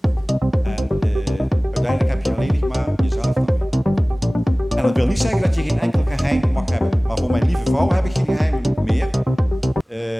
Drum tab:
HH |-x-x-x-x|-x-x-x-x|-x-x-x-x|-x-x-x-x|
BD |o-o-o-o-|o-o-o-o-|o-o-o-o-|o-o-o-o-|

HH |-x-x-x-x|
BD |o-o-o-o-|